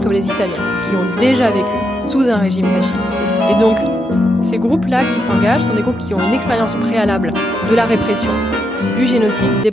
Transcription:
0.00 grand piano D#2 G3
0.27 grand piano G3 D4 D#4 F4, saxophone section A#3 F4 G4 D5
0.45 saxophone section G#3 D4 F4 C5
0.57 grand piano A#1, saxophone section G3 D4 F4 A#4
0.86 grand piano G3 D4 D#4 F4
1.15 grand piano G#2, saxophone section F#3 B3 D#4 G#4
1.32 saxophone section G#3 D#4 F#4 B4
1.44 grand piano G#3 B3 F#4, saxophone section B3 F#4 G#4 D#5
1.74 grand piano C#2
2.04 grand piano F3 B3 C#4 D#4
2.33 grand piano F#2
2.62 grand piano F#3 G#3 A#3 F4, saxophone section A#3 F4 G#4 C#5
2.81 saxophone section G#3 C#4 F4 C5
2.91 grand piano C#2, saxophone section G#3 C#4 F4 A#4
3.09 saxophone section A#3 F4 G#4 C#5
3.20 grand piano F#3 G#3 A#3 F4
3.39 saxophone section B3 G#4 D#5 E5
3.51 grand piano C#2 C#3
3.80 grand piano E3 B3 C#4 D#4
4.09 grand piano F#2 A#3
4.39 grand piano F#3 A#3 E4
4.68 grand piano B1
4.97 grand piano A#3 B3 D#4, saxophone section A#3 D#4 F#4 C#5
5.18 saxophone section F#3 A#3 D#4 B4
5.28 grand piano F#1 A#2, saxophone section F#3 B3 D#4 A#4
5.57 grand piano A#3 B3 D#4
5.85 grand piano F2
6.15 grand piano F3 G#3 D#4, saxophone section D#4 G#4 C5 F5
6.34 saxophone section C4 F4 G#4 D#5
6.45 grand piano A#1, saxophone section A#3 F4 G#4 D5
6.74 grand piano G#3 A#3 D4
7.04 grand piano D#2 G3
7.32 grand piano G3 D4 D#4 F4, saxophone section A#3 F4 G4 D5
7.53 saxophone section G#3 D4 F4 C5
7.62 grand piano A#1, saxophone section G3 D4 F4 A#4
7.82 saxophone section A#3 F4 G4 D5
7.92 grand piano G3 D4 D#4 F4
8.22 grand piano D2, saxophone section G#3 D4 F4 C5
8.51 saxophone section G3 C4 D#4 A#4, grand piano C4 D4 F4
8.70 saxophone section G3 D4 F4 B4
8.80 grand piano G2
9.10 grand piano G3 B3 F4
9.28 saxophone section G3 D4 D#4 A#4
9.39 grand piano C2 C3

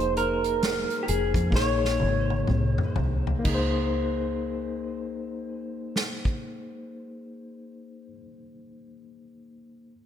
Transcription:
Already playing: fingered electric bass F1, tine electric piano A#3 D#4 G#4 C5, clean electric guitar C5
0.00 closed hi-hat
0.17 clean electric guitar A#4, closed hi-hat
0.44 closed hi-hat
0.63 snare, closed hi-hat
0.90 closed hi-hat
1.03 clean electric guitar G4
1.08 fingered electric bass F1, clean electric guitar G#4, closed hi-hat
1.34 fingered electric bass F2, kick, closed hi-hat
1.51 fingered electric bass A#1, tine electric piano A#3 D#4, kick
1.55 tine electric piano G#4 C#5, clean electric guitar C#5, snare
1.85 snare
2.00 fingered electric bass G#1, high tom
2.30 high tom
2.47 fingered electric bass C2, mid tom
2.78 mid tom
2.96 fingered electric bass C2, floor tom
3.27 floor tom
3.39 tine electric piano A#3
3.44 fingered electric bass C#2, tine electric piano D#4, kick, crash
3.49 tine electric piano G#4
3.55 tine electric piano C5
5.96 snare
6.25 kick

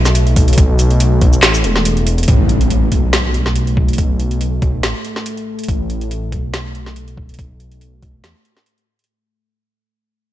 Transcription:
Already playing: detuned saw bass B1, ambient pad A3
0.05 snare, shaker
0.15 closed hi-hat
0.27 closed hi-hat
0.36 kick, open hi-hat
0.48 closed hi-hat
0.53 closed hi-hat
0.58 kick, closed hi-hat
0.79 closed hi-hat, shaker
0.90 closed hi-hat
1.00 closed hi-hat
1.21 detuned saw bass B1, kick, closed hi-hat
1.33 shaker
1.43 detuned saw bass A1, snare, clap, closed hi-hat
1.54 shaker
1.64 detuned saw bass E1, closed hi-hat
1.76 snare
1.85 closed hi-hat
1.97 closed hi-hat
2.07 open hi-hat
2.18 closed hi-hat
2.23 closed hi-hat
2.28 detuned saw bass A1, ambient pad A3, kick, closed hi-hat, impact
2.49 closed hi-hat
2.61 closed hi-hat
2.70 closed hi-hat
2.92 detuned saw bass B1, kick, closed hi-hat
3.13 snare, closed hi-hat
3.34 closed hi-hat
3.46 snare
3.56 closed hi-hat
3.67 closed hi-hat
3.77 kick
3.88 closed hi-hat
3.93 closed hi-hat
3.98 kick, closed hi-hat
4.20 closed hi-hat
4.31 closed hi-hat
4.41 closed hi-hat
4.62 detuned saw bass B1, kick, closed hi-hat
4.83 detuned saw bass A1, snare, closed hi-hat
5.05 closed hi-hat
5.16 snare
5.26 closed hi-hat
5.37 closed hi-hat
5.59 closed hi-hat
5.64 closed hi-hat
5.68 detuned saw bass A1, kick, closed hi-hat
5.90 closed hi-hat
6.01 closed hi-hat
6.11 closed hi-hat
6.32 detuned saw bass B1, kick, closed hi-hat
6.54 snare, closed hi-hat
6.75 closed hi-hat
6.86 snare
6.96 closed hi-hat
7.08 closed hi-hat
7.17 kick
7.29 closed hi-hat
7.34 closed hi-hat
7.39 kick, closed hi-hat
7.60 closed hi-hat
7.72 closed hi-hat
7.81 closed hi-hat
8.02 detuned saw bass B1, kick, closed hi-hat
8.24 detuned saw bass E2, snare, closed hi-hat
8.45 closed hi-hat
8.57 snare
8.66 closed hi-hat
8.78 closed hi-hat
8.99 closed hi-hat
9.04 closed hi-hat

